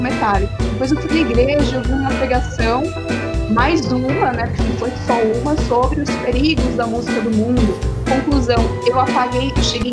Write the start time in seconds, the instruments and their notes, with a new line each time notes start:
Already playing: reed electric piano G4 A4 C5, violin section E5 E6
0.10 fingered electric bass F1, clean electric guitar E4 G4 C5, snare, closed hi-hat
0.34 fingered electric bass F#1, kick, snare, closed hi-hat
0.59 fingered electric bass G1, reed electric piano F#4 G4 B4, violin section D5 D6, kick, snare, closed hi-hat
0.84 fingered electric bass B1, closed hi-hat
0.96 reed electric piano F#4 G4 B4
1.09 fingered electric bass D2, clean electric guitar D4 F#4 B4, snare, closed hi-hat
1.21 reed electric piano F#4 G4 D5
1.34 fingered electric bass B1, kick, closed hi-hat
1.58 fingered electric bass B2, reed electric piano D4 A4 B4, violin section F#5 F#6, kick, snare, closed hi-hat
1.65 reed electric piano D#4
1.84 fingered electric bass F#1, kick, closed hi-hat
2.09 fingered electric bass D2, clean electric guitar D#4 A4 B4, snare, closed hi-hat
2.34 fingered electric bass D#2, kick, snare, closed hi-hat
2.58 fingered electric bass E1, reed electric piano E4 G4 D5, violin section E5 E6, kick, snare, closed hi-hat
2.84 fingered electric bass F#1, closed hi-hat
2.96 reed electric piano E4 G4 B4
3.08 fingered electric bass G1, clean electric guitar D4 G4 B4, snare, closed hi-hat
3.22 reed electric piano E4 G4 D5
3.34 fingered electric bass E1, kick, closed hi-hat
3.58 fingered electric bass A1, reed electric piano G4 A4 C5, violin section C5 C6, kick, snare
3.84 fingered electric bass A1, high tom
4.08 fingered electric bass F1, clean electric guitar E4 G4 C5, mid tom
4.34 fingered electric bass F#1, floor tom
4.46 floor tom
4.59 fingered electric bass G1, reed electric piano F#4 G4 B4, kick, snare, crash
4.84 reed electric piano D4 B4, closed hi-hat
4.95 fingered electric bass G1
5.08 clean electric guitar D4 F#4 B4, reed electric piano G4 E5, snare, closed hi-hat
5.20 muted fingered electric bass stroke
5.33 fingered electric bass B1, reed electric piano F#4 D5, closed hi-hat
5.45 closed hi-hat
5.57 fingered electric bass B1, reed electric piano D#4 A4 B4, kick, snare, closed hi-hat
5.70 muted fingered electric bass stroke
5.83 fingered electric bass D#2, kick, closed hi-hat
6.07 clean electric guitar D#4 A4 B4, reed electric piano F#4 D#5, snare, closed hi-hat
6.32 fingered electric bass D#2, reed electric piano D#4 B4, kick, snare, closed hi-hat
6.57 fingered electric bass E2, reed electric piano E4 G4 D5, kick, snare, closed hi-hat
6.82 closed hi-hat
6.94 fingered electric bass E2, closed hi-hat
7.07 clean electric guitar D4 G4 B4, snare, closed hi-hat
7.21 muted fingered electric bass stroke
7.32 fingered electric bass G2, closed hi-hat
7.57 fingered electric bass A1, reed electric piano G4 A4 C5, kick, snare, closed hi-hat
7.81 fingered electric bass B1, kick, closed hi-hat
8.06 clean electric guitar E4 G4 C5, snare, closed hi-hat
8.31 fingered electric bass F#1, reed electric piano G4 A4 C5, kick, snare, closed hi-hat
8.56 fingered electric bass G1, reed electric piano F#4 G4 B4, violin section B4 B5, kick, snare, closed hi-hat
8.82 closed hi-hat
8.94 fingered electric bass G1
9.06 clean electric guitar D4 F#4 B4, snare, closed hi-hat
9.19 muted fingered electric bass stroke
9.31 fingered electric bass B1, closed hi-hat
9.56 fingered electric bass B1, reed electric piano D4 A4 B4, violin section D#5 D#6, kick, snare, closed hi-hat
9.62 reed electric piano D#4